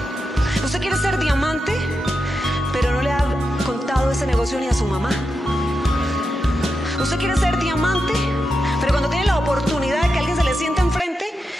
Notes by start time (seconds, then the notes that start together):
Already playing: G#2 F#3 B3 D#4 F#6
0.16 G#2 F#3 B3 D#4, closed hi-hat
0.36 G#1 D#6, kick, closed hi-hat
0.53 G#2 F#3 B3 D#4 F#6, snare, closed hi-hat
0.75 closed hi-hat
0.91 G#1 G#2 F#3 B3 D#4 D#6 F#6, closed hi-hat
1.12 F#3 B3 D#4, closed hi-hat
1.29 C#6, kick, closed hi-hat
1.51 F#3 B3 D#4, closed hi-hat
1.68 F1 G#2 F#3 B3 D#4 B5, closed hi-hat
1.89 F#3 B3 D#4, closed hi-hat
2.05 F#1 G#2 F#3 B3 D#4 D#6, snare, closed hi-hat
2.43 F#1 G#2 F#3 B3 D#4 C#6, closed hi-hat
2.65 closed hi-hat
2.81 C#2 C#3 B3 F4 G#4 C#6, kick, closed hi-hat
3.19 C#2 C#3 B3 F4 G#4, kick, closed hi-hat
3.40 D#6, closed hi-hat
3.57 C#3 B3 F4 G#4 F6, snare, closed hi-hat
3.94 C#2 C#3 B3 F4 G#4 D#6, kick, closed hi-hat
4.15 B3 F4 G#4, closed hi-hat
4.33 C#6, kick, closed hi-hat
4.53 B3 F4 G#4
4.70 C#2 C#3 B3 F4 G#4 B5, kick, closed hi-hat
4.91 B3 F4 G#4, closed hi-hat
5.08 C#3 B3 F4 G#4, snare, closed hi-hat
5.31 closed hi-hat
5.46 D2 C#3 B3 F4 G#4 C#6, open hi-hat
5.67 closed hi-hat
5.85 D#2 D#3 A#3 C#4 F#4 C#6 D#6, kick, closed hi-hat
6.06 closed hi-hat
6.22 D#3 A#3 C#4 F#4, closed hi-hat
6.43 D#2 D#6, kick, closed hi-hat
6.60 D#3 A#3 C#4 F#4 F#6, snare, closed hi-hat
6.98 G#1 D#3 A#3 C#4 F#4 D#6 F6, closed hi-hat
7.19 A#3 C#4 F#4, closed hi-hat
7.37 A#1 C#6 D#6, kick, closed hi-hat
7.58 A#3 C#4 F#4
7.75 A#1 D#3 A#3 C#4 F#4 A#5, closed hi-hat
7.95 A#3 C#4 F#4 C#6, closed hi-hat
8.13 C#2 D#3 A#3 C#4 F#4, snare, closed hi-hat
8.45 B5
8.50 C#2 D#3 A#3 C#4 F#4 A#5, closed hi-hat
8.72 closed hi-hat
8.89 A#1 A#2 F3 G#3 D4 C#6, kick, closed hi-hat
9.26 A#1 A#2 F3 G#3 D4 A#5, kick, closed hi-hat
9.47 D6, closed hi-hat
9.65 A#2 F3 G#3 D4 F6, snare, closed hi-hat
10.02 A#1 A#2 F3 G#3 D4 D6, kick, closed hi-hat
10.23 F3 G#3 D4, closed hi-hat
10.40 C#6 D6, kick, closed hi-hat
10.62 F3 G#3 D4
10.78 A#1 A#2 F3 G#3 D4 A#5, kick, closed hi-hat